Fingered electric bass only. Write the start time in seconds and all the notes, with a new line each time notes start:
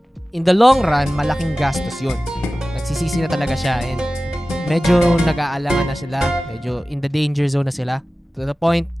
0.71 F1
0.97 F1
1.15 F1
2.09 A#1
2.35 A#1
2.52 A#1
3.47 F1
3.72 F1
3.90 F1
4.84 A#1
5.01 A#1
5.18 A#1
5.70 A#1
6.21 F1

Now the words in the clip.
in the long run, malaking gastos yun. Nagsisisi na talaga siya and medyo nag-aalangan na sila. Medyo in the danger zone na sila. To the point